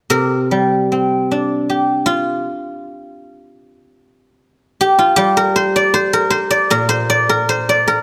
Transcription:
0.10 C3 A#4
0.45 B4
0.51 G3
0.67 C5
0.92 C4
1.31 D4
1.70 G4
2.06 F4
4.81 G4
4.99 F4
5.16 G3 G4
5.37 A#4
5.56 C5
5.76 D5
5.94 C5
6.13 A#4
6.30 C5
6.51 D5
6.70 A#2 A#4
6.89 C5
7.10 D5
7.29 A#4
7.49 C5
7.69 D5
7.88 A#4

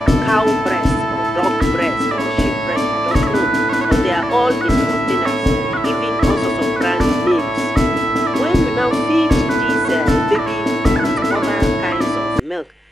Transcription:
Already playing: A2 A3 E4
0.07 A4, concert bass drum, snare
0.27 snare
0.47 snare
0.66 snare
0.85 concert bass drum, snare
1.24 snare
1.43 snare
1.61 E5, concert bass drum, snare
1.81 snare
2.00 snare
2.11 D5
2.18 C#5, snare
2.38 concert bass drum, snare
2.76 D5, snare
3.11 C#5 E5, concert bass drum, snare
3.23 E5
3.27 C#5
3.34 B4, snare
3.53 snare
3.69 B4 C#5, snare
3.81 B4 C#5
3.91 A4, concert bass drum, snare
4.11 snare
4.23 D5
4.30 C#5, snare
4.50 snare
4.61 F#5
4.68 E5, concert bass drum, snare
4.88 snare
5.08 snare
5.26 C#5, snare
5.46 concert bass drum, snare
5.74 E5 F#5
5.84 D5, snare
6.19 C#5 E5, concert bass drum, snare
6.31 D5
6.38 C#5
6.42 snare
6.61 snare
6.76 B4
6.81 A4, snare
7.00 D5, concert bass drum, snare
7.19 snare
7.27 E5
7.32 D5
7.38 C#5, snare
7.57 snare
7.76 E5, concert bass drum, snare
7.96 snare
8.15 snare
8.27 D5
8.34 C#5, snare
8.54 concert bass drum, snare
8.91 D5, snare
9.30 C#5, concert bass drum, snare
9.49 B4, snare
9.69 snare
9.85 B4 C#5, snare
10.08 A4, concert bass drum, snare
10.27 snare
10.36 D5 E5
10.47 C#5, snare
10.66 snare
10.85 E5, concert bass drum, snare
10.96 F#5 A5
11.04 E5, snare
11.18 D5
11.22 E5, snare
11.31 F#5
11.35 D5
11.43 C#5, snare
11.62 concert bass drum, snare
11.92 E5
12.00 D5, snare

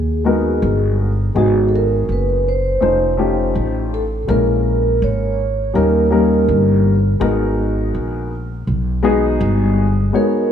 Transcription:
Already playing: D#2 G#4
0.24 G#3 B3 D#4 F#4 A#4
0.62 G1
1.35 G#1 G#3 B3 D#4 F#4 G#4
1.68 A4
1.76 A#4
2.09 F#1 B4
2.49 C5
2.81 F1 A3 C#4 D#4 F4 C5
3.17 A3 C#4 D#4 F4 G4
3.55 A1
3.94 A4
4.27 A#1 G#3 A#3 C#4 E4 A#4
5.02 G#1 C#5
5.74 D#2 G3 A#3 C#4 D#4 A#4
6.10 G3 A#3 C#4 D#4 A#4
6.48 G1
7.20 G#1 G#3 B3 D#4 F#4 A#4
7.95 A#1
8.67 B1
9.03 G#3 B3 D#4 F#4 G#4
9.41 G1
10.13 G#3 B3 D#4 F#4 A#4 C#5

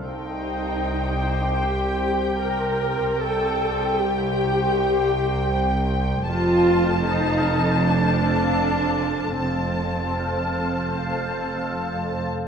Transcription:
0.05 C2 D#4 G4 C5 G5
1.61 G4
2.39 A#4
3.16 C2 G4 A4 C5 G5
3.96 G4
6.28 F1 F2 F4 A4 C5 F5 A5
7.07 D#4
7.84 D4
9.40 F1 F2 C4 A4 C5 F5 A5

